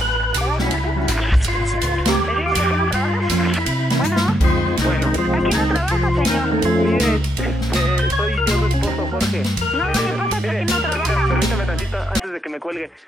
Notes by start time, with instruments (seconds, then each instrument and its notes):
Already playing: tonewheel organ A1
0.01 tonewheel organ B4
0.34 tonewheel organ B1 G4, kick, hi-hat pedal, ride
0.58 hollow-body jazz guitar G3 C#4 F#4, tonewheel organ E4, snare
0.71 tonewheel organ C#2, kick, ride
0.96 hollow-body jazz guitar G3 C#4 F#4
1.08 tonewheel organ A1, kick, hi-hat pedal, ride
1.32 kick
1.44 tonewheel organ G#1 F4, kick, ride
1.81 tonewheel organ C#2, kick, hi-hat pedal, ride
2.05 hollow-body jazz guitar G#3 C4 G4 A#4, tonewheel organ G4, snare, ride
2.19 tonewheel organ D#2
2.46 tonewheel organ G4
2.55 tonewheel organ F2, kick, hi-hat pedal, ride
2.92 tonewheel organ G2 F4, kick, ride
3.20 tonewheel organ F4
3.30 tonewheel organ F2, hollow-body jazz guitar F3 A#3 C#4, kick, hi-hat pedal, ride
3.53 ride
3.57 tonewheel organ E4
3.66 tonewheel organ C3, kick, ride
3.90 hollow-body jazz guitar E3 A#3 C#4, snare, ride
4.03 tonewheel organ G2, hi-hat pedal
4.16 snare
4.28 mid tom
4.40 tonewheel organ F2 F3 G#3 F4, hollow-body jazz guitar D#3 G#3 C4, kick, crash
4.45 tonewheel organ C4
4.77 tonewheel organ C2, kick, snare, hi-hat pedal, ride
4.81 tonewheel organ D#3 G#3 C4 D#4
5.02 tonewheel organ D#3 G#3 C4 D#4, ride
5.14 tonewheel organ D#2 F4, kick, ride
5.18 tonewheel organ F3 G#3 C4
5.27 tonewheel organ C2
5.40 tonewheel organ G#1
5.51 tonewheel organ C#2 D#3 C4 D#4, kick, snare, hi-hat pedal, ride
5.55 tonewheel organ G#3
5.75 ride
5.88 tonewheel organ C2 F3 F4, kick, ride
6.25 tonewheel organ D#2 D#3 C4 D#4, kick, snare, hi-hat pedal, ride
6.29 tonewheel organ A#3
6.51 hollow-body jazz guitar D#3 A3 C#4, tonewheel organ D#3 A#3 C4 D#4
6.62 tonewheel organ F2 F3 A3 C#4 F4, kick, ride
7.00 tonewheel organ C#2 D#3 G#3 A3 D#4, kick, snare, hi-hat pedal, ride
7.24 ride
7.37 tonewheel organ A#1, hollow-body jazz guitar A#3 C#4 G#4 C5, kick, ride
7.61 snare
7.73 tonewheel organ C2 D#5, kick, snare, hi-hat pedal, ride
7.98 tonewheel organ C5, ride
8.10 tonewheel organ C#2 C#5, kick, ride
8.37 tonewheel organ A#4
8.47 tonewheel organ C2 F4, kick, snare, hi-hat pedal, ride
8.71 tonewheel organ C#4, ride
8.83 tonewheel organ D#2, hollow-body jazz guitar D#3 C#4 G4 C5, kick, ride
8.87 tonewheel organ D#4
9.12 tonewheel organ A#3
9.20 tonewheel organ G2, kick, snare, hi-hat pedal, ride
9.44 snare, ride
9.57 tonewheel organ F2, kick, ride
9.61 tonewheel organ A#4
9.70 tonewheel organ D#2
9.83 tonewheel organ C#2 G#4
9.94 tonewheel organ A#2 G4, kick, snare, hi-hat pedal, ride
10.21 tonewheel organ G4
10.31 tonewheel organ G#2, kick, ride
10.68 tonewheel organ D#2 A#4, kick, snare, hi-hat pedal, ride
10.92 tonewheel organ G#4, ride
11.05 tonewheel organ C2 G4, kick, ride
11.29 hollow-body jazz guitar G#3 C4 G4 A#4, tonewheel organ G4
11.42 tonewheel organ A#1, kick, snare, hi-hat pedal, ride
11.78 tonewheel organ F#1, kick, ride
12.15 tonewheel organ G#1, kick, snare, hi-hat pedal, ride